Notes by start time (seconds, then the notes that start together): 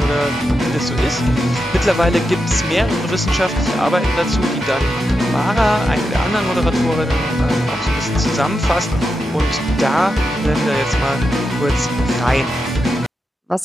0.00 E1 E2 B2 E3, kick, open hi-hat
0.20 E1 E2 B2 E3, open hi-hat
0.40 E1 E2 B2 D4 D5, open hi-hat
0.50 kick
0.58 E1 E2 B2 C#4 C#5, snare, open hi-hat
0.77 E1 E2 B2 B3 B4, open hi-hat
0.97 E1 E2 B2 E3, kick, open hi-hat
1.16 E1 E2 B2 A3 A4, open hi-hat
1.27 kick
1.36 E1 E2 B2 C#4 C#5, snare, open hi-hat
1.55 G#1 E2 B2 E3 B3 B4, open hi-hat
1.74 A1 A2 E3 A3, kick, open hi-hat
1.93 A1 A2 E3, open hi-hat
2.03 C#4 C#5, kick
2.12 A1 A2 E3 A3 A4, snare, open hi-hat
2.31 A2 E3 B3 B4, open hi-hat
2.51 A1 A2 E3 A3 C#4 C#5, kick, open hi-hat
2.70 A1 A2 E3, open hi-hat
2.80 kick
2.88 A1 A2 E3, snare, open hi-hat
3.09 A1 A2 E3, open hi-hat
3.28 D2 D3 A3 D4, kick, open hi-hat
3.47 D2 D3 A3 D4 D5, open hi-hat
3.56 kick
3.66 D2 D3 A3 C#4 C#5, snare, open hi-hat
3.84 D2 D3 A3 B3 B4, open hi-hat
4.04 D2 D3 A3 D4, kick, open hi-hat
4.23 D2 D3 A3 A4, open hi-hat
4.33 kick
4.42 D2 D3 A3 C#4 C#5, snare, open hi-hat
4.62 A1 D3 A3 B3 D4 B4, open hi-hat
4.81 B1 B2 F#3 B3, kick, open hi-hat
5.00 B1 B2 F#3, open hi-hat
5.08 C#4 C#5, kick
5.18 B1 B2 F#3 D#4 D#5, snare, open hi-hat
5.37 B2 F#3 B3 B4, open hi-hat
5.56 B1 B2 F#3 B3 B4, kick, open hi-hat
5.76 B1 B2 F#3, open hi-hat
5.86 kick
5.95 D#2 B2 F#3, snare, open hi-hat
6.14 E1 E2 B2 E3, kick, open hi-hat
6.33 E1 E2 B2 E3 G#3 G#4, open hi-hat
6.52 E1 E2 B2 G#3 G#4, open hi-hat
6.63 kick
6.72 E1 E2 B2, snare, open hi-hat
6.91 E1 E2 B2 C#4 C#5, open hi-hat
7.10 E1 E2 B2 E3, kick, open hi-hat
7.28 E1 E2 B2 B3 B4, open hi-hat
7.39 kick
7.47 E1 E2 B2, snare, open hi-hat
7.66 G#1 E2 B2 E3 A3 A4, open hi-hat
7.86 A1 A2 E3 A3, kick, open hi-hat
8.05 A1 A2 E3, open hi-hat
8.15 kick
8.24 A1 A2 E3, snare, open hi-hat
8.44 A2 E3, open hi-hat
8.63 A1 A2 E3 A3, kick, open hi-hat
8.82 A1 A2 E3, open hi-hat
8.92 kick
9.01 A1 A2 E3, snare, open hi-hat
9.20 E2 A2 E3, open hi-hat
9.39 D2 D3 A3 D4, kick, open hi-hat
9.57 D2 D3 A3 D4 D5, open hi-hat
9.68 kick
9.77 D2 D3 A3 C#4 C#5, snare, open hi-hat
9.96 D2 D3 A3 B3 B4, open hi-hat
10.16 D2 D3 A3 D4, kick, open hi-hat
10.35 D2 D3 A3 A4, open hi-hat
10.45 kick
10.54 D2 D3 A3 C#4 C#5, snare, open hi-hat
10.73 A#1 D3 A3 B3 D4 B4, open hi-hat
10.92 B1 B2 F#3 B3, kick, open hi-hat
11.12 B1 B2 F#3, open hi-hat
11.22 C#4 C#5, kick
11.31 B1 B2 F#3 D#4 D#5, snare, open hi-hat
11.50 B2 F#3 B3 B4, open hi-hat
11.69 B1 B2 F#3 B3 B4, kick, open hi-hat
11.88 B1 B2 F#3, open hi-hat
11.99 kick
12.08 B1 B2 F#3, snare, open hi-hat
12.27 E1 E2 B2 E3, kick, open hi-hat
12.47 E1 E2 B2 E3, open hi-hat
12.65 E1 E2 B2 D4 D5, open hi-hat
12.76 kick
12.83 E1 E2 B2 C#4 C#5, snare, open hi-hat
12.97 A4
13.03 B3 B4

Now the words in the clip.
oder wie das so ist. Mittlerweile gibt es mehrere wissenschaftliche Arbeiten dazu, die dann Mara, eine der anderen Moderatorinnen, ähm, auch so ein bisschen zusammenfasst. Und da hören wir jetzt mal kurz rein was